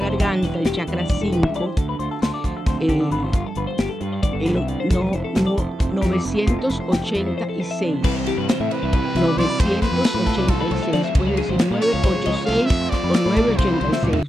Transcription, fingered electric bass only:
0.00 0.20 F1 medium
0.20 0.29 E1 medium
0.43 0.51 E1 medium
0.65 0.73 E1 medium
0.87 1.04 E2 medium
1.10 1.18 E1 medium
1.21 1.43 E1 medium
1.43 1.60 C#2 medium
1.77 1.94 D2 medium
1.99 2.08 D2 medium
2.22 2.30 D2 medium
2.44 2.53 D2 medium
2.66 2.75 D2 medium
2.89 3.06 D3 medium
3.11 3.33 G#1 medium
3.33 3.42 G1 medium
3.56 3.65 G1 medium
3.79 3.87 G1 medium
4.01 4.18 G2 medium
4.23 4.32 G1 medium
4.34 4.58 G1 medium
4.58 4.74 C2 medium
4.91 5.08 F1 medium
5.13 5.22 F1 medium
5.36 5.44 F1 medium
5.58 5.66 F1 medium
5.80 5.89 F1 medium
6.03 6.20 F2 medium
6.25 6.34 F1 medium
6.48 6.56 F1 medium
6.70 6.78 F1 loud
6.93 7.01 F1 medium
7.15 7.32 F2 medium
8.04 8.30 C2 loud
8.37 8.46 G2 medium
8.60 8.68 A2 medium
8.83 8.99 C2 medium
9.15 9.23 C2 loud
9.37 9.45 B1 loud
9.60 9.77 F2 loud
9.92 10.01 F2 loud
10.14 10.31 A2 loud
10.37 10.62 C2 medium
10.71 10.79 C2 medium
10.93 11.01 F3 medium
11.15 11.40 C#2 loud
11.49 11.57 G#1 medium
11.71 11.79 A#2 loud
11.94 12.10 C#2 medium
12.27 12.35 C#2 loud
12.48 12.56 C2 loud
12.70 12.87 F2 loud
13.03 13.12 F2 loud
13.26 13.42 A2 loud
13.48 13.73 C2 medium
13.81 13.89 C2 loud
14.03 14.11 C#2 medium

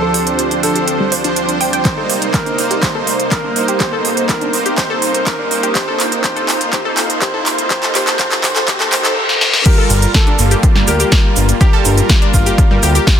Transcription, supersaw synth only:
0.00 0.60 F3 medium
0.00 0.60 D4 medium
0.00 0.60 C5 loud
0.63 1.22 F3 medium
0.63 1.22 D4 medium
0.63 1.22 C5 medium
1.24 1.82 F3 medium
1.24 1.82 D4 medium
1.24 1.82 C5 loud
1.85 2.55 A#3 medium
1.85 2.55 D#4 medium
1.85 2.55 C5 medium
2.58 2.81 A#3 medium
2.58 2.81 D#4 medium
2.58 2.81 C5 medium
2.83 3.53 A#3 medium
2.83 3.53 D#4 medium
2.83 3.53 C5 medium
3.56 3.78 A#3 medium
3.56 3.78 D#4 medium
3.56 3.78 C5 medium
3.80 4.51 A#3 medium
3.80 4.51 D#4 medium
3.80 4.51 C5 medium
4.53 4.76 A#3 medium
4.53 4.76 D#4 medium
4.53 4.76 C5 medium
4.78 5.48 A#3 medium
4.78 5.48 D#4 medium
4.78 5.48 C5 loud
5.51 5.74 A#3 medium
5.51 5.74 D#4 medium
5.51 5.74 C5 medium
5.75 6.22 A#3 medium
5.75 6.22 D#4 medium
5.75 6.22 C5 medium
6.24 6.71 A#3 medium
6.24 6.71 D#4 medium
6.24 6.71 C5 medium
6.73 7.20 A#3 medium
6.73 7.20 D#4 medium
6.73 7.20 C5 loud
7.22 7.69 A#3 medium
7.22 7.69 D#4 medium
7.22 7.69 C5 loud
7.70 7.93 A#3 medium
7.70 7.93 D#4 medium
7.70 7.93 C5 loud
7.95 8.17 A#3 loud
7.95 8.17 D#4 medium
7.95 8.17 C5 loud
8.19 8.42 A#3 medium
8.19 8.42 D#4 medium
8.19 8.42 C5 medium
8.44 8.66 A#3 medium
8.44 8.66 D#4 medium
8.44 8.66 C5 loud
8.68 8.91 A#3 medium
8.68 8.91 D#4 medium
8.68 8.91 C5 loud
8.92 9.15 A#3 loud
8.92 9.15 D#4 medium
8.92 9.15 C5 loud
9.66 10.36 G3 medium
9.66 10.36 F4 medium
9.66 10.36 A#4 loud
10.39 11.58 G3 medium
10.39 11.58 A#3 medium
10.39 11.58 F4 medium
11.61 12.31 G3 medium
11.61 12.31 F4 medium
11.61 12.31 A#4 loud
12.34 13.20 G3 medium
12.34 13.20 F4 medium
12.34 13.20 A#4 medium

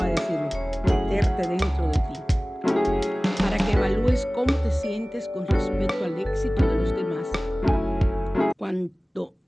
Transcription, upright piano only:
0.00 0.84 F#3 medium
0.00 0.85 A3 medium
0.00 0.87 C#4 medium
0.00 0.88 E4 medium
0.00 0.52 G#4 medium
0.00 0.89 G#5 medium
0.84 1.81 F#3 medium
0.84 1.82 A3 medium
0.84 1.83 C#4 medium
0.88 1.83 E4 medium
0.88 1.84 G#4 medium
2.64 3.36 F#3 medium
2.64 3.36 A3 medium
2.64 3.37 C#4 medium
2.68 3.38 E4 medium
2.68 2.75 G4 medium
2.76 3.42 G#4 loud
3.71 4.68 G3 medium
3.71 4.68 B3 medium
3.71 4.69 D4 medium
3.76 4.70 F#4 medium
3.76 4.71 A4 medium
5.48 6.21 G3 medium
5.48 6.21 B3 medium
5.48 6.22 D4 medium
5.53 6.23 F#4 medium
5.53 6.24 A4 medium
6.56 7.53 G3 medium
6.56 7.54 B3 medium
6.56 7.55 C#4 medium
6.61 7.55 E4 medium
6.61 7.56 A4 loud
7.63 8.23 F#3 medium
7.63 8.24 A3 medium
7.63 8.25 C#4 medium
7.67 7.74 D#4 medium
7.67 8.26 G#5 medium
7.73 8.29 E4 medium
8.35 8.53 F#3 medium
8.35 8.53 A3 medium
8.35 8.53 C#4 medium
8.39 8.53 E4 medium
8.39 8.53 G#4 loud

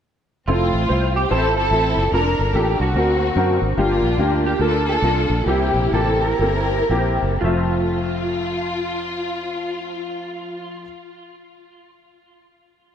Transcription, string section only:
0.49 1.27 A3 medium
0.49 1.27 C4 medium
0.49 1.12 F4 medium
1.16 1.31 G4 medium
1.30 1.55 C4 medium
1.30 1.56 E4 medium
1.30 1.56 A4 loud
1.57 2.09 C4 medium
1.57 2.09 E4 medium
1.57 2.09 A4 loud
2.13 2.91 D4 medium
2.13 2.54 A#4 loud
2.54 2.80 G4 medium
2.80 3.58 A#3 medium
2.80 3.58 C4 medium
2.80 3.62 F#4 medium
3.78 4.57 A#3 medium
3.78 4.57 D4 medium
3.78 4.41 F4 medium
4.45 4.60 G4 medium
4.60 4.86 D4 medium
4.60 4.86 F4 medium
4.60 4.86 A4 medium
4.87 5.43 D4 medium
4.87 5.43 F4 medium
4.87 5.43 A4 medium
5.47 6.36 A#3 medium
5.47 6.21 E4 medium
5.47 5.92 G4 medium
5.92 6.22 A4 medium
6.22 7.19 E4 medium
6.22 7.19 G4 medium
6.22 7.22 A#4 medium
7.43 10.80 F4 medium

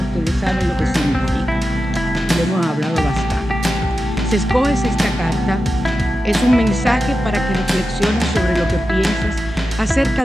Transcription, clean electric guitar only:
0.47 1.06 C4 loud
1.15 1.44 C4 medium
1.48 1.92 E4 medium
1.97 2.85 E4 medium
2.98 3.44 G4 loud
3.51 4.10 G4 loud
4.51 5.10 G4 medium
5.85 6.45 E4 medium
6.53 6.82 E4 medium
6.86 7.30 C4 medium
7.37 8.24 C4 medium
8.37 8.83 E4 medium
8.90 9.49 E4 medium
9.90 10.20 E4 medium

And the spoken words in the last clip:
ustedes saben lo que significa. Aquí lo hemos hablado bastante. Si escoges esta carta, es un mensaje para que reflexiones sobre lo que piensas acerca